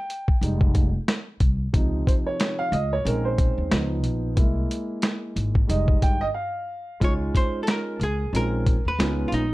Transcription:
Already playing: grand piano G5
0.10 closed hi-hat
0.28 kick
0.41 upright bass F1, grand piano G3 G#3 D#4, closed hi-hat
0.61 kick
0.75 kick, closed hi-hat
1.08 snare, closed hi-hat
1.40 upright bass C2, kick, closed hi-hat
1.73 upright bass C#2, grand piano C3 F3 D#4, kick, closed hi-hat
2.07 grand piano C5, kick, closed hi-hat
2.26 grand piano C#5
2.40 snare, closed hi-hat
2.59 grand piano F5
2.72 upright bass C#2, grand piano D#5, closed hi-hat
2.93 grand piano C#5
3.04 upright bass A#1, grand piano G#3 C4 C#4 D#4 A#4, closed hi-hat
3.25 grand piano C5
3.38 kick, closed hi-hat
3.58 upright bass D#2
3.71 upright bass C#2, grand piano F3 B3 D#4, snare, closed hi-hat
4.04 upright bass A#1, closed hi-hat
4.35 upright bass C2, grand piano G#3 A#3 E4, kick, closed hi-hat
4.71 closed hi-hat
5.02 snare, closed hi-hat
5.36 upright bass G#1, closed hi-hat
5.55 kick
5.67 upright bass F1, grand piano G3 G#3 D#4 D#5, closed hi-hat
5.88 kick
6.02 upright bass G1, grand piano G5, kick, closed hi-hat
6.21 grand piano D#5
6.34 grand piano F5
7.00 upright bass C#2, grand piano G#3 C#4 D#4 F4, kick, closed hi-hat
7.04 hollow-body jazz guitar C#5
7.35 hollow-body jazz guitar C5, kick, closed hi-hat
7.63 hollow-body jazz guitar A4
7.67 hollow-body jazz guitar A#4, snare, closed hi-hat
8.00 upright bass C#2, hollow-body jazz guitar G#4, closed hi-hat
8.33 upright bass A#1, grand piano G#3 C4 C#4 D#4 F4, hollow-body jazz guitar A#4, closed hi-hat
8.66 kick, closed hi-hat
8.85 upright bass D#2, hollow-body jazz guitar B4
8.98 upright bass C#2, grand piano G#3 B3 C#4 D#4 F4, snare, closed hi-hat
9.28 upright bass A#1, hollow-body jazz guitar F4
9.32 hollow-body jazz guitar D#4, closed hi-hat

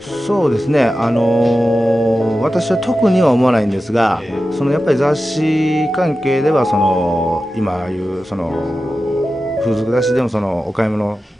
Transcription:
0.07 tine electric piano C#3 C#4 E4
0.11 tine electric piano G#4 B4
0.47 soft synth lead G#4
0.81 soft synth lead E5
1.15 soft synth lead C#5
2.15 tine electric piano A2 A3 C#4
2.20 tine electric piano G#4 B4, soft synth lead E5
4.28 tine electric piano F#3 C#4 E4
4.32 tine electric piano G#4 A4
4.68 soft synth lead C#5
5.05 soft synth lead E5
5.40 soft synth lead F#5
6.10 soft synth lead F#5
6.38 tine electric piano G#3 D#4 F#4
6.42 tine electric piano A4 C5, soft synth lead G#5
8.48 tine electric piano C#3 C#4 E4 G#4
8.53 tine electric piano B4
8.82 soft synth lead G4
8.89 soft synth lead G#4
9.23 soft synth lead E5
9.57 soft synth lead C#5
9.92 soft synth lead B4

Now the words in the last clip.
そうですね、あのー私は特には思わないんですが、ええ。そのやっぱり雑誌関係ではその今あいうその風俗雑誌でもその岡山の